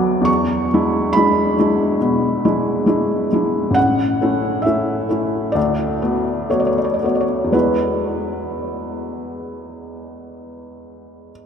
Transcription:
0.00 0.30 D2 medium
0.00 0.30 F#3 medium
0.00 0.30 B3 medium
0.00 0.30 F#4 medium
0.00 0.30 G#5 medium
0.00 0.30 A5 medium
0.00 0.29 B5 medium
0.00 0.27 D6 loud
0.21 0.67 E2 medium
0.21 1.14 C#6 medium
0.74 1.12 G#3 soft
0.74 1.12 D4 soft
0.74 1.13 E4 medium
1.13 1.54 G#3 soft
1.13 3.75 B5 loud
1.17 1.55 D4 soft
1.17 1.55 E4 soft
1.59 1.97 G#3 soft
1.59 1.97 D4 soft
1.59 1.97 E4 soft
2.01 2.43 B2 medium
2.45 2.84 G#3 soft
2.45 2.84 D4 soft
2.45 2.84 E4 medium
2.86 3.27 G#3 soft
2.86 3.27 D4 soft
2.86 3.27 E4 medium
3.33 3.73 G#3 soft
3.33 3.73 D4 soft
3.33 3.73 E4 soft
3.71 4.17 A1 medium
3.71 4.66 F#5 medium
4.21 4.62 A3 soft
4.21 4.63 C#4 soft
4.21 4.63 E4 soft
4.62 5.06 A3 soft
4.62 5.06 C#4 soft
4.62 5.54 E5 medium
4.66 5.07 E4 soft
5.09 5.51 A3 soft
5.09 5.51 C#4 soft
5.09 5.52 E4 soft
5.52 6.01 D2 medium
5.52 6.49 D5 medium
6.02 6.47 A3 soft
6.02 6.47 B3 soft
6.02 6.47 F#4 soft
6.50 6.97 A3 soft
6.50 6.97 B3 soft
6.50 6.97 F#4 soft
6.50 6.60 C#5 medium
6.60 6.68 D5 medium
6.67 6.76 C#5 medium
6.78 6.86 D5 medium
6.84 6.94 C#5 soft
6.94 7.03 D5 medium
7.03 7.50 A3 soft
7.03 7.51 B3 soft
7.03 7.51 F#4 soft
7.03 7.13 C#5 soft
7.15 7.23 D5 soft
7.21 7.53 C#5 medium
7.44 11.46 E2 soft
7.52 11.46 G#3 soft
7.52 11.46 B3 soft
7.52 11.46 E4 soft
7.52 11.30 B4 medium

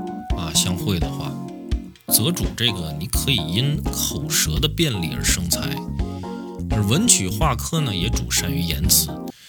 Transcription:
0.00 0.18 F#3 medium
0.00 0.18 G#3 medium
0.00 0.18 A#3 medium
0.00 0.18 D4 medium
0.00 0.18 F4 medium
0.07 0.30 F#5 medium
0.07 ride medium
0.30 0.48 F#3 medium
0.30 0.48 A#3 medium
0.30 0.48 C#4 medium
0.30 0.48 D#4 medium
0.30 0.48 F4 loud
0.30 kick loud
0.30 ride medium
0.54 0.77 F3 loud
0.54 0.89 F#3 medium
0.54 0.89 A#3 medium
0.54 0.89 C#4 medium
0.54 0.89 D#4 medium
0.54 0.89 F4 medium
0.54 ride medium
0.78 1.02 D#3 medium
0.78 ride medium
1.01 1.46 C#3 medium
1.01 1.19 F#3 medium
1.01 1.19 A#3 medium
1.01 1.19 C#4 medium
1.01 1.19 D#4 medium
1.01 1.19 F#4 loud
1.01 kick medium
1.01 snare loud
1.01 ride medium
1.25 1.86 F#3 medium
1.25 1.86 A#3 medium
1.25 1.86 C#4 medium
1.25 1.86 D#4 medium
1.25 1.86 F4 medium
1.25 ride medium
1.48 ride medium
1.71 kick loud
1.71 ride medium
1.95 ride medium
2.08 2.51 F#3 medium
2.08 2.52 A#3 medium
2.08 2.52 C#4 medium
2.08 2.52 D#4 medium
2.08 2.52 F4 loud
2.19 ride medium
2.43 kick medium
2.43 snare loud
2.43 ride medium
2.67 3.02 F#3 medium
2.67 3.02 A#3 medium
2.67 3.02 C#4 medium
2.67 3.02 D#4 medium
2.67 3.02 F4 medium
2.67 ride medium
2.91 ride medium
3.14 3.36 D#2 medium
3.14 3.32 F#3 medium
3.14 3.32 A#3 medium
3.14 3.32 C#4 medium
3.14 3.32 D#4 medium
3.14 3.32 F4 medium
3.14 kick loud
3.14 closed hi-hat medium
3.37 3.73 F#3 medium
3.37 3.73 A#3 medium
3.37 3.73 C#4 medium
3.37 3.73 D#4 medium
3.37 3.73 F4 loud
3.37 closed hi-hat medium
3.62 closed hi-hat medium
3.74 4.18 C#2 medium
3.85 4.03 F#3 medium
3.85 4.03 A#3 medium
3.85 4.03 C#4 medium
3.85 4.03 D#4 medium
3.85 4.03 G#4 loud
3.85 kick medium
3.85 snare medium
3.85 closed hi-hat medium
4.09 4.57 F#3 medium
4.09 4.57 A#3 medium
4.09 4.57 C#4 medium
4.09 4.57 D#4 medium
4.09 4.57 F4 medium
4.09 closed hi-hat medium
4.22 4.33 D#3 medium
4.33 closed hi-hat medium
4.45 4.56 D#2 medium
4.56 4.79 G#1 medium
4.56 kick medium
4.56 closed hi-hat medium
4.80 closed hi-hat medium
4.94 5.29 F#3 medium
4.94 5.29 A#3 medium
4.94 5.29 B3 medium
4.94 5.29 D#4 medium
4.94 5.29 G#4 medium
5.04 closed hi-hat medium
5.17 5.27 F#1 medium
5.28 5.61 C#2 medium
5.28 kick medium
5.28 snare medium
5.28 closed hi-hat medium
5.52 5.87 F3 medium
5.52 5.87 A#3 medium
5.52 5.87 B3 medium
5.52 5.87 D#4 medium
5.52 5.87 G#4 medium
5.52 5.74 D#5 medium
5.52 closed hi-hat medium
5.64 5.75 C#3 medium
5.75 5.98 A#5 medium
5.75 closed hi-hat medium
5.88 5.99 C#2 medium
5.99 6.21 F#2 medium
5.99 6.17 F#3 medium
5.99 6.17 A#3 medium
5.99 6.17 C#4 medium
5.99 6.17 F4 medium
5.99 6.17 G#4 medium
5.99 kick loud
5.99 closed hi-hat medium
6.23 6.58 F#3 medium
6.23 6.58 A#3 medium
6.23 6.58 C#4 medium
6.23 6.58 F4 medium
6.23 6.58 A#4 loud
6.23 closed hi-hat medium
6.47 closed hi-hat soft
6.59 7.03 F2 medium
6.71 6.88 F#3 medium
6.71 6.88 A#3 medium
6.71 6.88 C#4 medium
6.71 6.88 F4 medium
6.71 6.88 G#4 medium
6.71 kick medium
6.71 snare medium
6.71 closed hi-hat medium
6.94 7.42 F#3 medium
6.94 7.42 A#3 medium
6.94 7.42 C#4 medium
6.94 7.42 F4 medium
6.94 7.42 A#4 medium
6.94 closed hi-hat medium
7.06 7.17 F#3 medium
7.18 closed hi-hat medium
7.30 7.41 G#2 medium
7.42 7.64 C#2 medium
7.42 kick loud
7.42 closed hi-hat medium
7.66 closed hi-hat medium
7.77 8.21 F3 medium
7.77 8.21 B3 medium
7.77 8.21 C#4 medium
7.77 8.21 D#4 medium
7.77 8.21 G#4 medium
7.90 closed hi-hat medium
8.01 8.45 B1 medium
8.13 kick medium
8.13 snare medium
8.13 closed hi-hat medium
8.37 8.71 F3 medium
8.37 8.72 B3 medium
8.37 8.71 C#4 medium
8.37 8.71 D#4 medium
8.37 8.71 G#4 medium
8.37 closed hi-hat medium
8.48 8.59 C#3 medium
8.61 closed hi-hat medium
8.72 8.83 C#2 medium
8.84 9.06 D#2 medium
8.84 9.02 F3 medium
8.84 9.02 A#3 medium
8.84 9.02 C4 medium
8.84 9.02 D#4 medium
8.84 9.02 G4 medium
8.84 kick medium
8.84 closed hi-hat medium
9.08 9.30 F3 medium
9.08 9.30 A#3 medium
9.08 9.30 C4 medium
9.08 9.30 D#4 medium
9.08 9.30 G4 loud
9.08 closed hi-hat medium

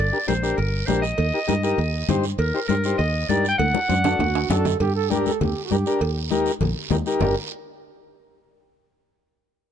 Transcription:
0.00 0.10 G1 loud
0.00 0.26 D5 medium
0.13 0.18 D4 medium
0.13 0.18 G4 medium
0.13 0.19 A#4 medium
0.27 0.52 A#1 medium
0.27 0.33 D4 medium
0.27 0.33 G4 medium
0.27 0.33 A#4 medium
0.27 0.56 C5 medium
0.27 cowbell medium
0.27 high conga medium
0.27 short guiro medium
0.43 0.59 D4 medium
0.43 0.59 G4 medium
0.43 0.59 A#4 medium
0.43 short guiro medium
0.57 0.82 G1 loud
0.57 0.88 A#4 medium
0.57 cowbell medium
0.57 high conga soft
0.57 long guiro medium
0.86 1.12 A#1 medium
0.86 1.04 D4 medium
0.86 1.04 G4 medium
0.86 1.04 A#4 medium
0.86 1.01 C5 medium
0.86 cowbell medium
0.86 high conga medium
0.86 low timbale medium
0.86 short guiro medium
1.02 2.19 D#5 loud
1.02 short guiro medium
1.18 1.31 D#2 loud
1.18 cowbell loud
1.18 high conga soft
1.18 long guiro medium
1.33 1.39 D#4 medium
1.33 1.39 G4 medium
1.33 1.39 A#4 medium
1.47 1.73 G2 medium
1.47 1.53 D#4 medium
1.47 1.53 G4 medium
1.47 1.54 A#4 loud
1.47 cowbell medium
1.47 high conga medium
1.47 short guiro medium
1.63 1.79 D#4 medium
1.63 1.79 G4 medium
1.63 1.80 A#4 medium
1.63 short guiro medium
1.78 2.02 D#2 medium
1.78 cowbell medium
1.78 high conga soft
1.78 long guiro medium
2.08 2.33 G2 medium
2.08 2.25 D#4 medium
2.08 2.25 G4 medium
2.08 2.25 C5 loud
2.08 cowbell medium
2.08 high conga medium
2.08 low conga medium
2.08 low timbale medium
2.08 short guiro medium
2.24 short guiro medium
2.38 2.51 D#2 loud
2.38 2.67 A#4 medium
2.38 cowbell loud
2.38 high conga soft
2.38 long guiro medium
2.54 2.59 D#4 medium
2.54 2.60 G4 medium
2.54 2.60 C5 medium
2.68 2.93 G2 medium
2.68 2.75 D#4 medium
2.68 2.75 G4 medium
2.68 2.97 A#4 medium
2.68 2.75 C5 medium
2.68 cowbell medium
2.68 high conga medium
2.68 short guiro medium
2.84 3.00 D#4 medium
2.84 3.01 G4 medium
2.84 3.01 C5 medium
2.84 short guiro medium
2.98 3.23 D#2 loud
2.98 3.27 D#5 loud
2.98 cowbell medium
2.98 high conga soft
2.98 long guiro medium
3.29 3.53 G2 medium
3.29 3.45 D#4 medium
3.29 3.46 G4 medium
3.29 3.46 A#4 medium
3.29 3.48 D5 medium
3.29 cowbell medium
3.29 high conga medium
3.29 short guiro medium
3.45 3.58 G5 loud
3.45 short guiro medium
3.58 3.71 D2 medium
3.58 4.60 F#5 loud
3.58 cowbell loud
3.58 high conga medium
3.58 long guiro medium
3.74 3.79 D4 medium
3.74 3.80 F#4 medium
3.74 3.80 A4 medium
3.74 high conga loud
3.88 4.14 F#2 medium
3.88 3.94 D4 medium
3.88 4.22 D4 medium
3.88 3.95 F#4 medium
3.88 3.95 C5 medium
3.88 cowbell medium
3.88 high conga medium
3.88 short guiro medium
4.04 4.20 D4 medium
4.04 4.20 F#4 medium
4.04 4.21 A4 medium
4.04 low conga medium
4.04 high timbale loud
4.04 short guiro medium
4.19 4.43 D2 loud
4.19 4.50 F#4 medium
4.19 cowbell medium
4.19 low conga medium
4.19 high timbale medium
4.19 long guiro medium
4.35 high timbale medium
4.50 4.74 F#2 medium
4.50 4.66 D4 medium
4.50 4.66 F#4 medium
4.50 4.66 A4 medium
4.50 4.79 A4 loud
4.50 cowbell medium
4.50 low conga loud
4.50 low timbale medium
4.50 short guiro medium
4.65 low conga medium
4.65 low timbale medium
4.65 short guiro medium
4.80 5.28 G2 medium
4.80 4.95 G4 loud
4.80 cowbell loud
4.80 low conga medium
4.80 long guiro medium
4.96 5.13 A4 loud
5.10 5.31 D4 medium
5.10 5.32 G4 medium
5.10 5.28 G4 medium
5.10 5.32 A#4 medium
5.10 high conga medium
5.10 short guiro medium
5.26 5.43 A4 medium
5.26 high conga medium
5.26 short guiro medium
5.41 5.53 D2 medium
5.41 5.63 G4 medium
5.41 cowbell medium
5.41 low conga medium
5.41 long guiro medium
5.65 6.20 G4 medium
5.71 5.83 G2 medium
5.71 5.76 D4 medium
5.71 5.76 G4 medium
5.71 5.76 A#4 medium
5.71 high conga medium
5.71 short guiro medium
5.86 6.01 D4 medium
5.86 6.01 G4 medium
5.86 6.01 A#4 medium
5.86 short guiro medium
6.01 6.49 D#2 medium
6.01 cowbell loud
6.01 long guiro medium
6.30 6.52 D#4 medium
6.30 6.52 G4 medium
6.30 6.52 A#4 loud
6.30 high conga medium
6.30 short guiro medium
6.46 short guiro medium
6.61 6.73 A#1 medium
6.61 cowbell medium
6.61 low conga medium
6.61 long guiro medium
6.90 7.03 D#2 loud
6.90 6.96 D#4 medium
6.90 6.96 G4 medium
6.90 6.96 A#4 loud
6.90 high conga medium
6.90 low conga medium
6.90 low timbale medium
6.90 short guiro medium
7.06 7.21 D#4 medium
7.06 7.21 G4 medium
7.06 7.21 A#4 loud
7.06 short guiro medium
7.20 7.35 G1 medium
7.20 7.36 D4 medium
7.20 7.36 G4 medium
7.20 7.35 A#4 medium
7.20 7.36 A#4 loud
7.20 low conga medium
7.20 low timbale loud
7.20 long guiro medium

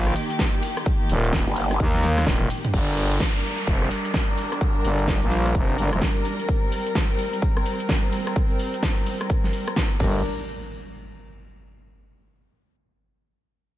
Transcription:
0.00 0.14 A#1 medium
0.00 2.70 D#3 medium
0.00 2.70 A#3 medium
0.00 2.70 G4 medium
0.07 cross-stick medium
0.07 shaker soft
0.16 open hi-hat loud
0.16 ride medium
0.16 shaker medium
0.30 closed hi-hat medium
0.30 shaker soft
0.39 kick loud
0.39 snare loud
0.39 closed hi-hat medium
0.39 ride medium
0.39 shaker soft
0.54 shaker soft
0.63 open hi-hat loud
0.63 ride medium
0.63 shaker medium
0.77 cross-stick medium
0.77 closed hi-hat medium
0.77 shaker soft
0.86 kick loud
0.86 closed hi-hat medium
0.86 ride medium
0.86 shaker soft
1.01 shaker soft
1.09 1.45 D#1 loud
1.09 open hi-hat loud
1.09 ride medium
1.09 shaker medium
1.24 closed hi-hat medium
1.24 shaker soft
1.33 kick loud
1.33 snare loud
1.33 closed hi-hat medium
1.33 ride medium
1.33 shaker medium
1.47 1.78 G1 medium
1.47 open hi-hat medium
1.47 shaker soft
1.56 open hi-hat loud
1.56 ride medium
1.56 shaker medium
1.71 cross-stick medium
1.71 closed hi-hat medium
1.71 shaker soft
1.80 2.25 D#2 medium
1.80 kick loud
1.80 closed hi-hat medium
1.80 ride medium
1.80 shaker soft
1.94 snare soft
1.94 shaker soft
2.03 open hi-hat loud
2.03 high tom medium
2.03 ride medium
2.03 shaker medium
2.18 cross-stick medium
2.18 snare medium
2.18 closed hi-hat medium
2.18 shaker soft
2.27 2.49 D#1 loud
2.27 kick loud
2.27 snare loud
2.27 closed hi-hat medium
2.27 ride medium
2.27 shaker soft
2.41 mid tom medium
2.41 shaker soft
2.50 open hi-hat loud
2.50 ride medium
2.50 shaker medium
2.65 closed hi-hat medium
2.65 mid tom medium
2.65 shaker soft
2.73 3.19 G1 loud
2.73 9.96 G3 medium
2.73 6.45 D4 medium
2.73 9.96 A#4 medium
2.73 kick loud
2.73 closed hi-hat medium
2.73 crash loud
2.73 downlifter medium
2.73 shaker soft
2.88 shaker soft
2.97 open hi-hat loud
2.97 shaker medium
3.11 closed hi-hat medium
3.11 shaker soft
3.20 kick loud
3.20 snare loud
3.20 closed hi-hat medium
3.20 shaker soft
3.35 shaker soft
3.44 open hi-hat loud
3.44 shaker medium
3.58 closed hi-hat medium
3.58 shaker soft
3.67 3.89 F1 medium
3.67 kick loud
3.67 closed hi-hat medium
3.67 shaker soft
3.82 cross-stick medium
3.82 shaker soft
3.91 open hi-hat loud
3.91 shaker medium
4.05 closed hi-hat medium
4.05 shaker soft
4.14 kick loud
4.14 snare loud
4.14 closed hi-hat medium
4.14 shaker soft
4.29 shaker soft
4.38 open hi-hat loud
4.38 shaker medium
4.52 cross-stick medium
4.52 closed hi-hat medium
4.52 shaker soft
4.61 kick loud
4.61 closed hi-hat medium
4.61 shaker soft
4.76 shaker soft
4.84 5.20 G1 loud
4.84 open hi-hat loud
4.84 shaker medium
4.99 closed hi-hat medium
4.99 shaker soft
5.08 kick loud
5.08 snare loud
5.08 closed hi-hat medium
5.08 shaker soft
5.22 5.53 A#1 loud
5.22 shaker soft
5.31 open hi-hat loud
5.31 shaker medium
5.46 cross-stick medium
5.46 closed hi-hat medium
5.46 shaker soft
5.55 5.77 F1 loud
5.55 kick loud
5.55 closed hi-hat medium
5.55 shaker soft
5.70 shaker soft
5.78 5.90 G1 medium
5.78 open hi-hat loud
5.78 shaker medium
5.93 6.00 F1 medium
5.93 cross-stick medium
5.93 closed hi-hat medium
5.93 shaker soft
6.02 kick loud
6.02 snare loud
6.02 closed hi-hat medium
6.02 shaker soft
6.16 shaker soft
6.25 open hi-hat loud
6.25 shaker medium
6.40 closed hi-hat medium
6.40 shaker soft
6.48 9.97 C4 medium
6.48 kick loud
6.48 closed hi-hat medium
6.48 shaker soft
6.63 shaker soft
6.72 open hi-hat loud
6.72 shaker medium
6.86 closed hi-hat medium
6.86 shaker soft
6.95 kick loud
6.95 snare loud
6.95 closed hi-hat medium
6.95 shaker soft
7.10 shaker soft
7.19 open hi-hat loud
7.19 shaker medium
7.33 closed hi-hat medium
7.33 shaker soft
7.42 kick loud
7.42 closed hi-hat medium
7.42 shaker soft
7.57 cross-stick medium
7.57 shaker soft
7.66 open hi-hat loud
7.66 shaker medium
7.80 closed hi-hat medium
7.80 shaker soft
7.89 kick loud
7.89 snare loud
7.89 closed hi-hat medium
7.89 shaker soft
8.04 shaker soft
8.13 open hi-hat loud
8.13 shaker medium
8.27 cross-stick medium
8.27 closed hi-hat medium
8.27 shaker soft
8.36 kick loud
8.36 closed hi-hat medium
8.36 shaker soft
8.51 shaker soft
8.59 open hi-hat loud
8.59 shaker medium
8.74 closed hi-hat medium
8.74 shaker soft
8.83 kick loud
8.83 snare loud
8.83 closed hi-hat medium
8.83 shaker soft
8.97 open hi-hat medium
8.97 shaker soft
9.06 open hi-hat loud
9.06 shaker medium
9.21 cross-stick medium
9.21 closed hi-hat medium
9.21 shaker soft
9.30 kick loud
9.30 closed hi-hat medium
9.30 shaker soft
9.44 snare soft
9.44 shaker soft
9.53 open hi-hat loud
9.53 shaker medium
9.68 cross-stick medium
9.68 closed hi-hat medium
9.68 shaker soft
9.76 kick loud
9.76 snare loud
9.76 closed hi-hat medium
9.76 shaker soft
9.91 shaker soft
10.00 10.22 G1 loud
10.00 10.22 G3 medium
10.00 10.22 D4 medium
10.00 10.22 A#4 medium
10.00 kick loud
10.00 crash medium
10.00 impact medium

